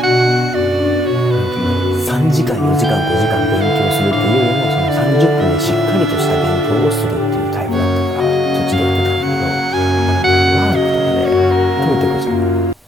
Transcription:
0.00 0.47 B2 medium
0.00 7.64 D3 medium
0.00 2.55 B3 medium
0.00 1.76 D4 loud
0.00 2.53 F#4 medium
0.00 0.17 F#4 medium
0.00 0.56 F#5 loud
0.28 0.42 B3 medium
0.53 0.99 F#2 medium
0.53 0.67 F#4 medium
0.53 1.07 D5 medium
0.79 0.93 D4 medium
1.05 1.41 B2 medium
1.05 1.32 F#4 medium
1.05 1.32 C#5 medium
1.31 2.33 B4 medium
1.55 2.00 F#2 medium
1.55 1.70 B3 medium
1.82 1.95 F#4 medium
2.07 2.52 B2 medium
2.07 2.35 B3 medium
2.07 2.34 F#4 medium
2.33 2.59 F4 medium
2.58 3.03 D3 loud
2.58 5.12 E3 medium
2.58 7.65 F3 medium
2.58 2.86 D4 medium
2.58 6.15 E4 medium
2.84 3.63 G5 medium
3.08 3.54 A2 medium
3.08 3.23 A4 medium
3.35 3.49 D4 medium
3.59 4.05 D3 medium
3.59 3.88 A4 medium
3.59 4.12 F5 medium
4.11 4.56 A2 medium
4.11 4.39 D4 medium
4.11 4.90 F5 medium
4.62 5.07 D3 medium
4.62 4.76 A4 medium
4.88 5.01 D4 medium
4.88 5.42 D5 medium
5.12 5.57 D3 medium
5.12 7.65 D4 medium
5.12 5.26 A4 medium
5.38 5.52 D4 medium
5.38 7.44 E5 medium
5.63 6.09 A2 medium
5.63 5.77 F4 medium
5.89 6.03 D4 medium
6.14 6.60 D3 medium
6.14 6.43 G4 medium
6.14 6.42 A4 medium
6.41 6.69 F4 medium
6.65 7.11 A2 medium
6.65 6.80 D4 medium
6.65 7.19 A4 loud
6.92 7.05 A4 medium
7.17 7.40 A2 medium
7.17 7.44 D4 medium
7.17 7.68 G4 medium
7.43 7.66 G2 medium
7.68 8.06 F#2 medium
7.68 12.73 C#3 medium
7.68 12.73 F#3 medium
7.68 12.73 A#3 medium
7.68 7.96 A#3 medium
7.68 10.44 F#4 medium
7.68 8.22 C#5 medium
8.19 8.64 C#3 medium
8.19 8.33 F#4 medium
8.19 8.74 D#5 medium
8.45 8.59 C#4 medium
8.70 9.15 F#2 medium
8.70 8.97 F#4 medium
8.70 9.25 F5 medium
9.21 9.66 C#3 medium
9.21 9.49 C#4 medium
9.21 9.75 F#5 medium
9.72 10.18 F#2 medium
9.72 9.86 F#4 medium
9.72 10.24 G#5 medium
9.97 10.11 A#3 medium
10.23 10.69 F#2 medium
10.23 10.37 F#4 medium
10.23 10.77 F#5 loud
10.49 10.63 C#4 medium
10.73 11.19 C#3 medium
10.73 10.88 F#4 medium
10.73 12.24 F#4 loud
10.73 11.27 D#5 medium
11.01 11.14 C#4 medium
11.25 11.70 F#2 loud
11.25 11.54 F#4 medium
11.25 11.53 C#5 medium
11.52 12.54 A#4 medium
11.76 12.21 C#3 medium
11.76 11.91 C#4 medium
12.02 12.16 F#4 medium
12.27 12.72 F#2 medium
12.27 12.55 A#3 medium
12.27 12.73 F4 medium

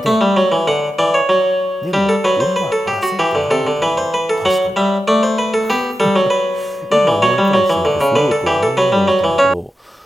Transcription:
0.06 0.21 A3 medium
0.06 0.67 E5 medium
0.21 0.37 G3 medium
0.37 0.52 F#3 medium
0.52 0.68 E3 medium
0.67 0.87 D3 medium
0.67 0.87 F#5 medium
0.99 1.19 E3 medium
0.99 1.15 D5 medium
1.14 1.92 C#5 medium
1.29 1.92 F#3 medium
1.93 2.13 G3 medium
1.93 2.09 G4 medium
2.09 2.25 A4 medium
2.24 3.16 F#3 medium
2.24 2.41 B4 medium
2.40 2.56 C5 medium
2.56 2.72 B4 medium
2.72 2.88 A4 medium
2.88 3.03 G4 medium
3.03 3.19 F#4 medium
3.19 3.35 E3 medium
3.19 3.39 G4 medium
3.35 3.50 D3 medium
3.51 3.66 C3 medium
3.51 3.70 A4 medium
3.67 3.82 D3 medium
3.82 4.43 E3 medium
3.82 3.97 B4 medium
3.97 4.13 C5 medium
4.14 4.29 B4 medium
4.29 4.44 A4 medium
4.45 4.64 F#3 medium
4.45 4.64 F#5 medium
4.76 4.95 G3 medium
4.76 4.96 E5 medium
5.08 5.67 A3 medium
5.08 5.22 D5 medium
5.23 5.38 C5 medium
5.38 5.53 B4 medium
5.54 5.68 A4 medium
5.70 5.89 B3 medium
5.70 5.89 G4 medium
6.00 6.15 G3 medium
6.00 6.19 A4 medium
6.16 6.90 F#3 medium
6.30 6.90 B4 medium
6.92 7.07 D3 medium
6.92 7.11 D5 medium
7.07 7.22 E3 medium
7.22 7.38 F#3 medium
7.22 8.12 C#5 medium
7.38 7.53 G3 medium
7.53 7.69 F#3 medium
7.70 7.85 E3 medium
7.85 8.00 D3 medium
8.01 8.15 C#3 medium
8.15 8.35 D3 medium
8.15 8.30 B4 medium
8.31 8.46 A4 medium
8.47 8.66 E3 medium
8.47 8.61 G4 medium
8.63 8.77 A4 medium
8.77 8.92 F#3 medium
8.77 9.37 B4 medium
8.92 9.07 G3 medium
9.08 9.22 F#3 medium
9.24 9.38 E3 medium
9.38 9.54 C#4 medium
9.38 9.54 C#5 medium

